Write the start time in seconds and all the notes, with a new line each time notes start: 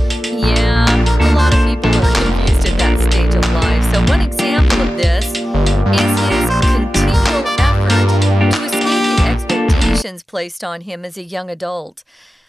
Already playing: A#3 F4 A4 D5
0.10 closed hi-hat
0.24 closed hi-hat
0.42 A#1
0.56 closed hi-hat
0.75 A#1
0.87 A#1 A#3 D4 F4 G4, clap, closed hi-hat
1.06 A#4, closed hi-hat
1.20 D2 A#3 D4 F4 A4 A#4
1.38 C5
1.51 A#3 D4 F4 A4 C5, kick, closed hi-hat
1.84 A#1 A#3 D4 F4 A4, snare
1.93 closed hi-hat
2.02 A#1 A#4, kick, closed hi-hat
2.05 closed hi-hat
2.11 closed hi-hat
2.15 F1 A#3 D4 F4 A#4, clap, closed hi-hat
2.22 closed hi-hat
2.26 closed hi-hat
2.47 kick, closed hi-hat
2.66 closed hi-hat
2.79 A#1 A#3 D4 F4 A#4, closed hi-hat
2.99 A#1
3.12 closed hi-hat
3.43 A#1, clap, closed hi-hat
3.62 A#1 A#3 D4 F4 A4, kick, closed hi-hat
3.94 closed hi-hat
4.07 G1 A#3 D4 F4 G4 D5, kick, closed hi-hat
4.39 A#3 D4 F4 G4, snare, closed hi-hat
4.58 C2, kick
4.71 F1 A#3 D4 F4 G4, clap, closed hi-hat
5.03 kick, closed hi-hat
5.21 closed hi-hat
5.35 closed hi-hat
5.54 G1
5.66 closed hi-hat
5.86 G2
5.99 G2 A#3 D4 F4 G4, clap, closed hi-hat
6.17 A#4, closed hi-hat
6.30 A#1 A#3 D4 F4 G4 A#4
6.49 C5
6.62 A#3 D4 F4 G4 C5, kick, closed hi-hat
6.94 G1 A#3 D4 F4 G4, snare, closed hi-hat
7.13 G1 A#4, kick
7.26 A#3 D4 F4 A4 A#4, clap, closed hi-hat
7.45 D5
7.57 G2 D5, kick, closed hi-hat
7.90 A#3 D4 F4 A4 A#4, closed hi-hat
8.08 A#4
8.22 closed hi-hat
8.41 A#3 D4 F4 G4
8.54 clap, closed hi-hat
8.72 A#3 D4 F4 G4, closed hi-hat
8.81 closed hi-hat
8.86 G4
8.92 closed hi-hat
9.04 closed hi-hat
9.17 A#1 A#3 D4 F4 A4 D5, kick, closed hi-hat
9.49 A#3 D4 F4 A4, snare, closed hi-hat
9.68 D2, kick
9.81 F1 A#3 D4 F4 A4, closed hi-hat